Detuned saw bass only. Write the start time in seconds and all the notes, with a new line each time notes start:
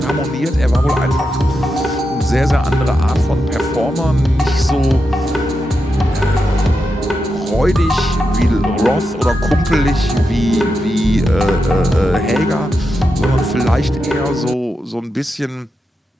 0.53 C2
0.89 C2
1.55 C2
2.29 C2
2.65 C2
2.94 D#2
3.30 C2
4.03 C2
4.40 C2
5.05 C2
5.78 C2
6.00 G1
6.44 G1
6.80 F1
7.54 F1
7.90 F1
8.56 F1
9.29 F1
9.66 F1
9.95 G#1
10.31 F1
11.04 F1
11.40 F1
12.05 F1
12.79 F1
13.16 F1
13.23 C2
13.81 C2